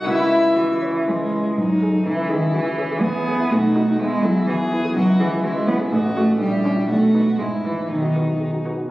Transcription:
0.05 1.05 C#2 medium
0.05 0.50 E4 medium
0.05 0.87 E4 medium
0.05 0.81 E5 medium
0.19 0.39 E4 soft
0.31 0.51 E5 medium
0.44 0.64 E4 soft
0.56 1.09 E3 medium
0.56 0.69 F#4 soft
0.69 0.89 E4 medium
0.82 1.02 C#5 medium
0.94 1.07 E5 soft
1.07 1.55 C#2 soft
1.07 1.58 G#3 medium
1.19 1.39 E4 soft
1.31 1.51 E4 soft
1.31 1.52 C#5 soft
1.44 1.57 E4 soft
1.57 2.04 G#2 soft
1.57 2.05 F#3 medium
1.57 2.08 D#4 soft
1.69 1.89 D#4 soft
1.81 2.00 G#4 soft
1.81 2.01 A4 soft
1.93 2.05 D#4 soft
2.05 3.00 C#2 soft
2.05 2.31 E3 medium
2.05 3.01 E4 soft
2.16 2.37 E4 soft
2.29 2.53 D#3 medium
2.29 2.49 G#4 soft
2.41 2.61 E4 soft
2.53 3.03 E3 medium
2.53 2.66 F#4 soft
2.66 2.86 E4 soft
2.79 2.97 G#4 soft
2.79 2.98 C#5 soft
2.91 3.03 G#4 soft
3.01 3.50 E2 soft
3.01 3.52 B3 medium
3.01 3.53 G#4 medium
3.15 3.35 E4 soft
3.28 3.47 G#4 soft
3.28 3.45 G#4 medium
3.40 3.52 E4 soft
3.51 3.98 B1 medium
3.51 3.98 A3 medium
3.51 4.01 F#4 medium
3.64 3.83 D#4 soft
3.75 3.93 D#4 medium
3.75 3.95 F#4 soft
3.88 4.00 D#4 soft
3.99 4.93 E2 medium
3.99 4.24 G#3 medium
3.99 4.50 E4 medium
4.12 4.31 E4 soft
4.22 4.46 F#3 medium
4.22 4.42 E4 medium
4.22 4.43 G#4 soft
4.36 4.55 E4 soft
4.46 4.54 E3 medium
4.46 4.60 F#4 soft
4.46 4.96 G#4 medium
4.61 4.79 E4 soft
4.72 4.89 E4 medium
4.72 4.91 B4 medium
4.85 4.96 G#4 medium
4.95 5.89 C#2 medium
4.95 5.22 F#3 medium
4.95 5.43 F#4 medium
5.09 5.28 E4 soft
5.19 5.45 E3 medium
5.19 5.37 E4 medium
5.19 5.39 G#4 soft
5.33 5.51 E4 soft
5.44 5.67 G#3 medium
5.44 5.91 E4 medium
5.44 5.56 F#4 soft
5.56 5.75 E4 soft
5.67 5.75 B3 medium
5.67 5.86 E4 medium
5.67 5.87 C#5 soft
5.80 5.92 G#4 soft
5.91 6.39 A1 medium
5.91 5.99 A3 medium
5.91 6.40 F#4 medium
6.04 6.24 F#4 soft
6.15 6.39 A3 medium
6.15 6.35 F#4 medium
6.15 6.36 A4 soft
6.28 6.40 F#4 soft
6.39 6.87 A#1 medium
6.39 6.89 G3 medium
6.39 6.89 G4 medium
6.52 6.72 E4 soft
6.64 6.83 C#4 medium
6.64 6.84 C#5 soft
6.76 6.89 E4 soft
6.88 7.37 B1 soft
6.88 7.38 A3 medium
6.88 7.41 F#4 medium
7.02 7.22 F#4 soft
7.14 7.33 D#4 soft
7.14 7.34 B4 soft
7.26 7.39 F#4 soft
7.38 7.88 G#2 soft
7.38 7.46 G#3 medium
7.38 7.90 E4 soft
7.53 7.72 E4 soft
7.64 7.89 E3 soft
7.64 7.84 E4 soft
7.64 7.85 B4 soft
7.77 7.90 E4 soft
7.88 8.88 B1 soft
7.88 8.40 D#3 medium
7.88 8.65 D#4 soft
8.02 8.22 F#4 soft
8.15 8.35 F#4 soft
8.15 8.35 B4 soft
8.27 8.48 F#4 soft
8.40 8.53 G#4 soft
8.53 8.73 F#4 soft
8.65 8.85 F#4 soft
8.65 8.86 B4 soft
8.76 8.90 F#4 soft

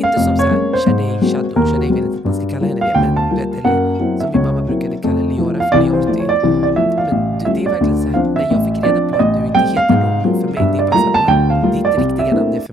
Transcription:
0.03 0.39 F5 loud
0.16 0.46 F1 medium
0.16 0.46 F2 medium
0.39 0.74 C#5 loud
0.51 0.74 G#3 soft
0.51 0.74 A#3 soft
0.51 0.74 C#4 soft
0.73 1.39 C5 medium
0.87 1.16 G#2 medium
1.21 1.44 G#3 soft
1.21 1.44 A#3 soft
1.21 1.44 C4 soft
1.21 1.44 F#4 medium
1.56 1.86 D#2 medium
1.56 1.76 A#4 medium
1.77 1.89 F#4 medium
1.90 2.13 G#3 soft
1.90 2.13 A#3 soft
1.90 2.13 C4 soft
1.90 2.14 F#4 soft
2.25 2.55 G2 medium
2.60 2.83 G3 medium
2.60 2.83 A#3 soft
2.60 2.84 F4 soft
2.81 2.93 F5 medium
2.95 3.25 D2 medium
2.95 3.15 G5 medium
3.16 3.66 A5 medium
3.31 3.53 G3 soft
3.31 3.53 A#3 soft
3.31 3.53 F4 soft
3.65 3.94 F#2 medium
3.65 3.94 A#3 medium
3.65 4.17 F#5 medium
4.00 4.22 F#3 soft
4.00 4.22 A#3 soft
4.00 4.23 C4 soft
4.00 4.23 E4 medium
4.20 4.25 E5 medium
4.34 4.64 C#2 medium
4.34 4.86 C#5 medium
4.68 4.91 F#3 soft
4.68 4.91 A#3 soft
4.68 4.92 C4 soft
4.68 4.92 E4 medium
5.04 5.33 F2 medium
5.04 5.33 A3 medium
5.38 5.61 F3 medium
5.38 5.61 A3 soft
5.38 5.61 E4 soft
5.60 5.72 F5 medium
5.72 6.03 C2 medium
5.72 6.03 E3 medium
5.72 5.77 D5 loud
5.93 6.21 C5 medium
6.08 6.31 F3 soft
6.08 6.31 A3 soft
6.08 6.31 E4 soft
6.20 6.29 C#5 medium
6.29 6.61 D5 medium
6.43 6.72 C2 medium
6.43 6.73 E3 medium
6.63 6.68 D5 medium
6.76 7.00 F3 medium
6.76 7.00 A3 soft
6.76 7.00 E4 soft
6.76 6.97 E5 medium
6.98 7.63 F5 medium
7.11 7.41 A1 medium
7.45 7.69 G3 soft
7.45 7.69 A3 soft
7.45 7.69 C#4 soft
7.45 7.69 F4 soft
7.45 7.50 E5 medium
7.66 8.11 D5 medium
7.81 8.11 D2 medium
7.81 8.11 D3 medium
8.14 8.38 F3 soft
8.14 8.38 C4 medium
8.14 8.38 D4 medium
8.14 8.19 F5 medium
8.36 8.81 E5 medium
8.50 8.80 A1 medium
8.83 9.08 F3 medium
8.83 9.08 C4 soft
8.83 9.08 D4 medium
8.83 9.11 D5 medium
9.13 9.19 D5 medium
9.19 9.49 A1 medium
9.19 9.52 D#5 medium
9.55 9.77 G3 soft
9.55 9.77 A3 soft
9.55 9.78 C4 medium
9.55 9.75 G5 loud
9.77 10.21 F5 loud
9.89 10.19 G#2 medium
10.25 10.47 F#3 medium
10.25 10.47 G#3 soft
10.25 10.47 A#3 soft
10.25 10.47 C4 soft
10.25 10.47 F4 medium
10.57 10.89 G2 medium
10.57 10.80 E5 medium
10.79 10.93 D5 medium
10.92 11.16 G3 medium
10.92 11.16 A3 soft
10.92 11.17 A#3 soft
10.92 11.17 F4 medium
10.92 11.15 A#5 loud
11.14 11.28 A5 loud
11.28 11.57 D2 medium
11.28 11.58 D3 medium
11.28 11.50 G5 loud
11.50 11.82 F5 medium
11.63 11.85 G3 medium
11.63 11.85 A3 soft
11.63 11.86 A#3 soft
11.63 11.86 F4 medium
11.85 12.16 D5 medium
11.97 12.27 C2 medium
12.19 12.63 E5 medium
12.31 12.54 A3 medium
12.31 12.54 A#3 soft
12.31 12.55 C4 soft
12.31 12.55 D4 soft
12.31 12.55 E4 medium

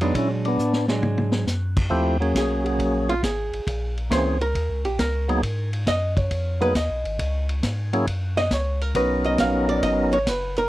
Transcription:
0.00 0.13 F2 medium
0.00 0.56 F#3 medium
0.00 0.56 G#3 medium
0.00 0.15 B3 medium
0.00 0.57 D4 medium
0.00 0.14 D#4 medium
0.00 ride soft
0.14 0.57 A#2 medium
0.14 0.31 C#4 medium
0.14 0.29 E4 medium
0.14 kick soft
0.14 ride medium
0.45 0.87 B3 medium
0.45 0.86 D4 medium
0.45 ride soft
0.59 1.01 A2 medium
0.59 hi-hat pedal medium
0.73 snare medium
0.88 1.44 F#3 medium
0.88 1.44 G#3 medium
0.88 1.45 D4 medium
0.88 snare medium
1.02 1.45 G#2 medium
1.02 high tom medium
1.18 high tom medium
1.32 snare medium
1.47 1.90 F#2 medium
1.47 snare medium
1.47 hi-hat pedal medium
1.77 kick medium
1.77 crash medium
1.90 2.33 D#2 medium
1.90 2.17 F3 medium
1.90 2.17 A3 medium
1.90 2.18 C4 medium
1.90 2.18 E4 medium
1.90 2.18 G4 medium
1.90 kick soft
2.20 3.14 F#3 medium
2.20 3.15 A#3 medium
2.20 3.15 C#4 medium
2.20 3.15 G#4 medium
2.20 ride soft
2.35 2.78 B1 medium
2.35 2.66 G#4 medium
2.35 kick soft
2.35 snare medium
2.35 hi-hat pedal medium
2.35 ride medium
2.66 3.09 F#4 medium
2.66 ride soft
2.79 3.22 A#1 medium
2.79 kick soft
2.79 ride soft
3.09 3.23 F4 medium
3.09 ride soft
3.23 3.51 G#1 medium
3.23 3.93 G#4 medium
3.23 kick soft
3.23 snare medium
3.23 hi-hat pedal soft
3.23 ride medium
3.53 3.60 G#1 soft
3.53 ride soft
3.67 4.10 A#1 medium
3.67 kick soft
3.67 ride medium
3.97 ride soft
4.10 4.54 C#2 medium
4.10 4.38 E3 medium
4.10 4.38 A#3 soft
4.10 4.38 C4 medium
4.10 4.38 C#4 soft
4.10 4.38 G#4 medium
4.10 4.41 C5 medium
4.10 kick soft
4.10 snare medium
4.10 hi-hat pedal medium
4.10 ride medium
4.41 4.82 A#4 medium
4.41 ride soft
4.55 4.69 D#2 medium
4.55 kick soft
4.55 ride medium
4.69 4.84 C#2 soft
4.84 4.98 A#1 medium
4.84 4.99 G4 medium
4.84 ride soft
4.99 5.42 C#2 medium
4.99 5.69 A#4 medium
4.99 kick soft
4.99 snare medium
4.99 hi-hat pedal medium
4.99 ride medium
5.28 5.41 F#3 medium
5.28 5.42 A#3 medium
5.28 5.42 B3 medium
5.28 5.42 D#4 medium
5.28 5.42 G#4 medium
5.28 ride soft
5.43 5.86 G#2 medium
5.43 kick soft
5.43 ride medium
5.73 ride soft
5.87 6.30 F#2 medium
5.87 6.17 D#5 loud
5.87 kick soft
5.87 snare medium
5.87 hi-hat pedal medium
5.87 ride medium
6.17 6.61 C#5 medium
6.17 kick medium
6.17 ride soft
6.31 6.74 F2 medium
6.31 kick soft
6.31 ride medium
6.61 6.74 F#3 medium
6.61 6.74 A#3 medium
6.61 6.74 B3 medium
6.61 6.74 D#4 medium
6.61 6.74 G#4 medium
6.61 6.75 B4 medium
6.61 ride soft
6.75 6.89 D#2 medium
6.75 7.46 D#5 medium
6.75 kick soft
6.75 snare medium
6.75 hi-hat pedal medium
6.75 ride medium
6.90 7.05 B1 medium
7.04 7.18 G#1 medium
7.04 ride soft
7.19 7.62 C#2 medium
7.19 kick soft
7.19 ride medium
7.49 ride soft
7.63 8.06 G#2 medium
7.63 kick soft
7.63 snare medium
7.63 hi-hat pedal medium
7.63 ride medium
7.93 8.06 F#3 medium
7.93 8.06 A#3 medium
7.93 8.06 C#4 medium
7.93 8.06 E4 medium
7.93 8.07 G#4 medium
7.93 ride soft
8.07 8.50 F#2 medium
8.07 kick soft
8.07 ride medium
8.37 8.53 D#5 loud
8.37 snare soft
8.37 ride soft
8.51 8.93 C#2 medium
8.51 8.82 C#5 medium
8.51 kick soft
8.51 snare medium
8.51 hi-hat pedal medium
8.51 ride medium
8.81 8.95 A#4 loud
8.81 ride soft
8.95 9.37 B1 medium
8.95 10.18 F#3 medium
8.95 10.19 B3 medium
8.95 10.19 C#4 medium
8.95 10.19 D#4 medium
8.95 10.19 A#4 medium
8.95 9.25 B4 medium
8.95 kick soft
8.95 ride medium
9.24 9.39 D#5 medium
9.24 ride soft
9.38 9.81 A#1 medium
9.38 9.69 F5 medium
9.38 kick soft
9.38 snare medium
9.38 hi-hat pedal medium
9.38 ride medium
9.69 9.83 D5 medium
9.69 ride soft
9.83 10.25 G#1 medium
9.83 10.12 D#5 medium
9.83 kick soft
9.83 ride medium
10.12 10.29 C#5 loud
10.12 ride soft
10.26 10.68 F#1 medium
10.26 10.57 B4 medium
10.26 kick soft
10.26 snare medium
10.26 hi-hat pedal medium
10.26 ride medium
10.56 10.68 A#4 loud
10.56 ride soft

